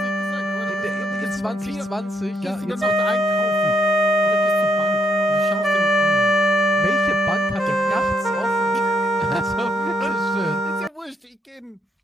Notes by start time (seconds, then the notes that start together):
Already playing: G3 D5
2.81 D#5
5.54 D#5
5.64 D5
7.50 D5
7.59 C5
8.25 A#4
8.33 C5
8.43 A#4
9.64 A#4
10.83 D5